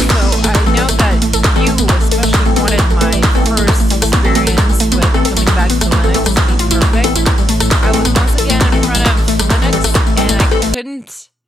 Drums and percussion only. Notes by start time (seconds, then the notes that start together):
0.10 kick, clap, closed hi-hat, crash, ride, tambourine
0.22 tambourine
0.32 open hi-hat
0.44 cross-stick, closed hi-hat, tambourine
0.55 kick, clap, closed hi-hat, ride, tambourine
0.66 tambourine
0.77 open hi-hat
0.89 cross-stick, closed hi-hat, tambourine
0.99 kick, clap, closed hi-hat, ride, tambourine
1.11 tambourine
1.22 open hi-hat
1.33 closed hi-hat, tambourine
1.44 kick, clap, closed hi-hat, ride, tambourine
1.56 cross-stick, tambourine
1.67 open hi-hat
1.78 closed hi-hat, tambourine
1.89 kick, clap, closed hi-hat, ride, tambourine
2.01 tambourine
2.11 open hi-hat
2.23 cross-stick, closed hi-hat, tambourine
2.34 kick, clap, closed hi-hat, ride, tambourine
2.45 tambourine
2.56 open hi-hat
2.68 cross-stick, closed hi-hat, tambourine
2.79 kick, clap, closed hi-hat, ride, tambourine
2.90 tambourine
3.01 open hi-hat
3.13 closed hi-hat, tambourine
3.23 kick, clap, closed hi-hat, ride, tambourine
3.35 cross-stick, tambourine
3.46 open hi-hat
3.57 closed hi-hat, tambourine
3.68 kick, clap, closed hi-hat, ride, tambourine
3.80 tambourine
3.90 open hi-hat
4.02 cross-stick, closed hi-hat, tambourine
4.13 kick, clap, closed hi-hat, ride, tambourine
4.24 tambourine
4.35 open hi-hat
4.47 cross-stick, closed hi-hat, tambourine
4.58 kick, clap, closed hi-hat, ride, tambourine
4.69 tambourine
4.80 open hi-hat
4.92 closed hi-hat, tambourine
5.03 kick, clap, closed hi-hat, ride, tambourine
5.14 cross-stick, tambourine
5.25 open hi-hat
5.37 closed hi-hat, tambourine
5.47 kick, clap, closed hi-hat, ride, tambourine
5.59 tambourine
5.70 open hi-hat
5.81 cross-stick, closed hi-hat, tambourine
5.92 kick, clap, closed hi-hat, ride, tambourine
6.04 tambourine
6.14 open hi-hat
6.26 cross-stick, closed hi-hat, tambourine
6.37 kick, clap, closed hi-hat, ride, tambourine
6.48 tambourine
6.59 open hi-hat
6.71 closed hi-hat, tambourine
6.82 kick, clap, closed hi-hat, ride, tambourine
6.93 cross-stick, tambourine
7.04 open hi-hat
7.16 closed hi-hat, tambourine
7.26 kick, clap, closed hi-hat, ride, tambourine
7.38 tambourine
7.49 open hi-hat
7.60 cross-stick, closed hi-hat, tambourine
7.71 kick, clap, closed hi-hat, ride, tambourine
7.83 tambourine
7.93 open hi-hat
8.05 cross-stick, closed hi-hat, tambourine
8.16 kick, clap, closed hi-hat, ride, tambourine
8.27 tambourine
8.38 open hi-hat
8.50 closed hi-hat, tambourine
8.61 kick, clap, closed hi-hat, ride, tambourine
8.72 cross-stick, tambourine
8.83 open hi-hat
8.95 closed hi-hat, tambourine
9.06 kick, clap, closed hi-hat, ride, tambourine
9.17 tambourine
9.28 open hi-hat
9.39 cross-stick, closed hi-hat, tambourine
9.50 kick, clap, closed hi-hat, ride, tambourine
9.62 tambourine
9.73 open hi-hat
9.84 cross-stick, closed hi-hat, tambourine
9.95 kick, clap, closed hi-hat, ride, tambourine
10.07 tambourine
10.17 open hi-hat
10.29 closed hi-hat, tambourine
10.40 kick, clap, closed hi-hat, ride, tambourine
10.51 cross-stick, tambourine
10.62 open hi-hat